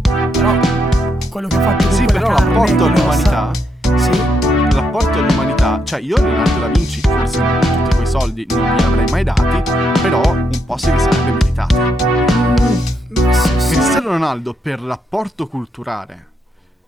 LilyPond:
<<
  \new Staff \with { instrumentName = "Analog polysynth" } { \time 4/4 \key e \dorian \tempo 4 = 103 <b e' g'>8 <b e' g'>4~ <b e' g'>16 r8. <b e' g'>4 r8 | <b d' fis'>8 <b d' e'>4~ <b d' e'>16 r8. <b d' fis'>4 <a d' fis'>8~ | <a d' fis'>8 <a d' e'>4~ <a d' e'>16 r8. <a d' fis'>4 r8 | <b e' g'>8 <b e' g'>4~ <b e' g'>16 r8. <b e' g'>4 r8 |
<b e' g'>8 <b e' g'>4~ <b e' g'>16 r8. <b e' g'>4 r8 | <b d' fis'>8 <b d' fis'>4~ <b d' fis'>16 r8. <b d' fis'>4 <a d' fis'>8 | }
  \new Staff \with { instrumentName = "Upright bass" } { \clef bass \time 4/4 \key e \dorian e,,8 e,,8 e,,8 e,,8. r16 e,,8 e,,8 e,,8 | b,,8 b,,8 b,,8 b,,8. r16 b,,8 b,,8 d,8~ | d,8 d,8 d,8 d,8. r16 d,8 d,8 d,8 | e,,8 e,,8 e,,8 e,,8. r16 e,,8 e,,8 e,,8 |
e,,8 e,,8 e,,8 e,,8. r16 e,,8 e,,8 e,,8 | b,,8 b,,8 b,,8 b,,8. r16 b,,8 b,,8 d,8 | }
  \new DrumStaff \with { instrumentName = "Drums" } \drummode { \time 4/4 <hh bd>8 hh8 <hh sn>8 <hh bd>8 hh8 hh8 <hh sn>8 <hh bd>8 | <hh bd>8 hh8 <hh sn>8 <hh bd>8 hh8 hh8 <hh sn>8 hh8 | <hh bd>8 hh8 <hh sn>8 <hh bd>8 hh8 <hh bd>8 <hh sn>8 <hho bd>8 | <hh bd>8 hh8 <hh sn>8 <hh bd>8 hh8 hh8 <hh sn>8 hh8 |
<hh bd>8 hh8 <hh sn>8 <hh bd>8 hh8 hh8 <hh sn>8 <hh bd>8 | <hh bd>8 hh8 <hh sn>8 <hho bd>8 hh8 hh8 <hh sn>8 hh8 | }
>>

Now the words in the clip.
Però quello che ha fatto con Sì, quella però carne l'apporto con le ossa- all'umanità... Sì, L'apporto all'umanità, cioè io a Leonardo da Vinci forse non tutti quei soldi non gliel'avrei mai dati, però un po' se li sarebbe meritati. Mm, s- sì, Cristiano Ronaldo per l'apporto culturale